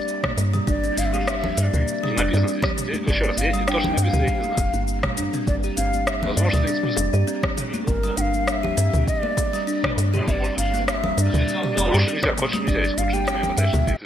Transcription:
Already playing: D5
0.08 cabasa
0.23 A#3, kick, cross-stick, mid tom, high conga
0.38 G2, open hi-hat, cabasa
0.53 G3, mid tom, cabasa
0.67 G1 D4 D5, kick, cabasa
0.84 C4, cabasa
0.98 G1 F5, open hi-hat, cabasa
1.06 E5
1.14 G4 F5, high conga, cabasa
1.28 E5, cross-stick, cabasa
1.44 low conga
1.57 G2 E5, open hi-hat, cabasa
1.63 D5
1.74 D2 A#3, mid tom, cabasa
1.88 cabasa
2.03 G3, mid tom
2.17 F1 D4, open hi-hat, high bongo, high conga, cabasa
2.33 G2 C4, cabasa
2.48 cabasa
2.62 G4, kick, cross-stick, low conga
2.78 mid tom, open hi-hat, high bongo, cabasa
2.94 high conga, cabasa
3.07 G1 D5, kick, cabasa
3.24 A#3, cabasa
3.37 G1 F5, open hi-hat, cabasa
3.54 G3, high conga, cabasa
3.68 D4 G5, cross-stick, cabasa
3.84 C4, low conga
3.97 G2 G5, open hi-hat, cabasa
4.03 F5
4.13 D2 G4, mid tom, high bongo, cabasa
4.28 kick, cabasa
4.44 high conga, cabasa
4.57 F1, kick, open hi-hat, high bongo, cabasa
4.74 G1 A#3, high conga, cabasa
4.88 cabasa
5.03 G3, kick, cross-stick, mid tom, high conga
5.17 G2 D4, open hi-hat, cabasa
5.33 C4, mid tom, cabasa
5.47 G1 D5, kick, cabasa
5.63 G4, cabasa
5.77 G1 C4 F5, open hi-hat, cabasa
5.93 high conga, cabasa
6.07 E5, cross-stick, cabasa
6.23 A#3, low conga
6.36 G2 D5, open hi-hat, cabasa
6.53 D2 G3, mid tom, cabasa
6.67 D4, cabasa
6.83 mid tom
6.97 F1, open hi-hat, high bongo, high conga, cabasa
7.13 G2 G4, cabasa
7.27 C4, cabasa
7.43 kick, cross-stick, low conga
7.57 mid tom, open hi-hat, high bongo, cabasa
7.74 A#3, high conga, cabasa
7.87 G1 A#4, kick, cabasa
8.03 G3, cabasa
8.17 G1 D4 F5 G5, open hi-hat, cabasa
8.33 high conga, cabasa
8.47 F5, cross-stick, cabasa
8.52 E5
8.63 G4, low conga
8.77 G2 C4, open hi-hat, cabasa
8.93 D2, mid tom, high bongo, cabasa
9.07 D5, kick, cabasa
9.23 A#3, high conga
9.37 kick, open hi-hat, high bongo, cabasa
9.53 G3, high conga, cabasa
9.67 D4, cabasa
9.84 kick, cross-stick, mid tom, high conga
9.98 G2, open hi-hat, cabasa
10.14 G4, mid tom, cabasa
10.28 G1 C4 D5 E5, kick, cabasa
10.44 cabasa
10.58 G1 F5, open hi-hat, cabasa
10.74 A#3, high conga, cabasa
10.87 F5, cross-stick, cabasa
10.92 E5
11.04 G3, low conga
11.17 G2 D4 E5, open hi-hat, cabasa
11.22 D5
11.34 D2, mid tom, cabasa
11.48 cabasa
11.63 G4, mid tom
11.77 F1 C4, open hi-hat, high bongo, high conga, cabasa
11.94 G2, cabasa
12.08 cabasa
12.23 A#3, kick, cross-stick, low conga
12.38 mid tom, open hi-hat, high bongo, cabasa
12.53 G3, high conga, cabasa
12.67 G1 D4 D5, kick, cabasa
12.84 cabasa
12.98 G1 F5, open hi-hat, cabasa
13.13 G4 G5, high conga, cabasa
13.27 C4, cross-stick, cabasa
13.43 low conga, cabasa
13.57 G2 E5, open hi-hat, high conga, cabasa
13.73 D2 A#3, mid tom, high bongo, cabasa
13.87 G1 D5, kick, cabasa

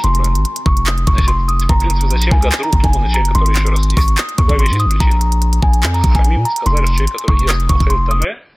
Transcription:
0.04 F1 C6, closed hi-hat
0.15 closed hi-hat
0.24 closed hi-hat
0.35 G#1, closed hi-hat
0.45 closed hi-hat
0.56 closed hi-hat
0.66 F1 C#6, kick
0.77 closed hi-hat
0.86 D#6, clap, closed hi-hat
0.98 closed hi-hat
1.07 F1 C#6, kick, closed hi-hat
1.18 F1, kick, closed hi-hat
1.28 C6, closed hi-hat
1.48 D#6, closed hi-hat
1.60 closed hi-hat
1.69 F#1 A#5, kick, closed hi-hat
1.80 closed hi-hat
1.90 closed hi-hat
2.01 closed hi-hat
2.11 A#1, closed hi-hat
2.22 closed hi-hat
2.31 C#2 G#5, kick
2.42 closed hi-hat
2.52 clap, closed hi-hat
2.63 A#5, closed hi-hat
2.73 F#1, kick, closed hi-hat
2.84 F#1 G#5, kick, closed hi-hat
2.93 closed hi-hat
3.04 A#1
3.14 A#5, closed hi-hat
3.20 F#1
3.25 closed hi-hat
3.35 G#1 C6, closed hi-hat
3.46 closed hi-hat
3.56 clap, closed hi-hat
3.67 closed hi-hat
3.76 closed hi-hat
3.83 closed hi-hat
3.90 closed hi-hat
3.97 G#1 C#6, kick, open hi-hat
4.08 closed hi-hat
4.18 D#6, clap, closed hi-hat
4.29 closed hi-hat
4.38 D#2 C#6, kick, closed hi-hat
4.49 G#1, kick, closed hi-hat
4.59 C6, closed hi-hat
4.66 closed hi-hat
4.70 G#2, closed hi-hat
4.80 D#6, closed hi-hat
4.85 G#1
4.91 closed hi-hat
5.00 A#1 A#5, kick, closed hi-hat
5.11 closed hi-hat
5.21 closed hi-hat
5.32 closed hi-hat
5.42 closed hi-hat
5.53 closed hi-hat
5.62 A#1 G#5, kick
5.73 closed hi-hat
5.83 F2, clap, closed hi-hat
5.94 A#5, closed hi-hat
6.04 A#1, kick, closed hi-hat
6.15 A#1 G#5, kick, closed hi-hat
6.24 closed hi-hat
6.36 A#2
6.45 A#5, closed hi-hat
6.56 closed hi-hat
6.66 F1 C6, closed hi-hat
6.77 closed hi-hat
6.87 closed hi-hat
6.98 G#1, closed hi-hat
7.07 closed hi-hat
7.18 closed hi-hat
7.28 F1 C#6, kick
7.39 closed hi-hat
7.49 D#6, clap, closed hi-hat
7.60 closed hi-hat
7.69 F1 C#6, kick, closed hi-hat
7.80 F1, kick, closed hi-hat
7.90 C6, closed hi-hat
8.11 D#6, closed hi-hat

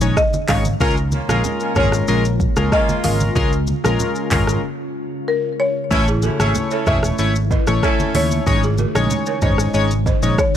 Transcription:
Already playing: C#3 D#3 G#3 D#4 C#5
0.01 A#1 G#3 C#4 D#4 C#5, shaker
0.17 D#5, kick, cross-stick, shaker
0.33 high conga, shaker
0.48 G#1 G#3 C#4 D#4 C#5 F5, kick, cross-stick, clap, open hi-hat, high conga, low conga, shaker
0.65 high conga, shaker
0.80 C#2 G#3 A#3 C#4 F4 A#4, kick, low conga, shaker
0.97 shaker
1.12 A#3 C#4 F4, high conga, shaker
1.29 A#1 G#3 C#4 F4 G#4 A#4, cross-stick, high conga, shaker
1.44 low conga, shaker
1.60 C#4 F4 A#4, shaker
1.76 G#1 G#3 C#4 F4 G#4 A#4 C#5, kick, cross-stick, mid tom, high conga, shaker
1.92 cross-stick, shaker
2.08 A#1 G#3 C#4 F4 A#4, shaker
2.25 shaker
2.40 kick, shaker
2.56 C#2 G#3 C#4 F4 A#4, cross-stick, shaker
2.72 A#3 C#4 F4 D#5, kick, cross-stick, shaker
2.89 high conga, shaker
3.04 G#1 G#3 C#4 F4 A#4 F5, open hi-hat, high conga, low conga, shaker
3.20 high conga, shaker
3.35 C#2 G#3 C#4 F4 A#4, kick, low conga, shaker
3.52 shaker
3.67 high conga, shaker
3.84 A#1 G#3 C#4 F4 A#4, cross-stick, high conga, shaker
3.99 low conga, shaker
4.15 shaker
4.31 G#1 G#3 C#4 F4 A#4, kick, clap, mid tom, open hi-hat, high conga, shaker
4.47 cross-stick, shaker
5.28 A#4
5.60 C#5
5.91 A1 C#3 A3 C#4 E4 A4 C#5, kick, low conga, shaker
6.08 E4 G#4, shaker
6.22 A3 C#4 E4 F#4 A4, high conga, shaker
6.39 G#1 A3 C#4 E4 G#4 C#5, cross-stick, high conga, shaker
6.55 low conga, shaker
6.71 C#4 E4 A4 C#5, shaker
6.87 E1 A3 C#4 E4 G#4 B4 C#5 D#5 E5, kick, cross-stick, mid tom, high conga, shaker
7.03 cross-stick, shaker
7.18 G#1 A3 C#4 E4 C#5, shaker
7.36 shaker
7.51 B4 D#5, kick, shaker
7.67 A1 A3 C#4 E4 C#5, cross-stick, shaker
7.83 C#4 E4 A4 C#5, kick, cross-stick, shaker
8.00 high conga, shaker
8.14 D#2 A3 C#4 E4 C#5 E5, open hi-hat, high conga, low conga, shaker
8.31 high conga, shaker
8.46 G#1 D#3 G#3 C#4 D#4 C#5, kick, low conga, shaker
8.63 F4 G#4, shaker
8.78 F#4 A#4, high conga, shaker
8.95 A#1 G#3 C#4 D#4 C#5, cross-stick, high conga, shaker
9.10 low conga, shaker
9.26 A#4 C#5, shaker
9.42 G#1 G#3 C#4 D#4 C5 C#5 D#5, kick, mid tom, high conga, shaker
9.58 cross-stick, shaker
9.74 G#1 G#3 C#4 D#4 C#5, shaker
9.91 shaker
10.06 C5 D#5, kick, shaker
10.23 A#1 G#3 C#4 D#4 C#5, shaker
10.38 C#5, kick, cross-stick, shaker

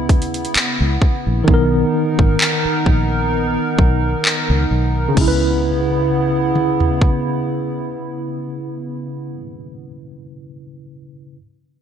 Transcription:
Already playing: C#3 B3 C#4 E4 B4
0.09 D#2, kick, closed hi-hat
0.22 closed hi-hat
0.34 closed hi-hat
0.45 closed hi-hat
0.55 muted fingered electric bass stroke, clap, closed hi-hat
0.80 C#2
1.02 kick
1.27 A#1
1.44 B1 D#3 B3 D#4 A#4, kick
1.50 D#4 A#4
2.19 G#1, kick
2.41 clap
2.65 muted fingered electric bass stroke
2.86 A#1, kick
3.79 B1, kick
4.25 clap
4.50 C#2
4.71 B1
5.08 C#3
5.15 C#2 C#3 B3 C#4 E4, kick, crash
5.21 E4
5.28 B4
6.55 mid tom
6.80 floor tom
7.02 kick

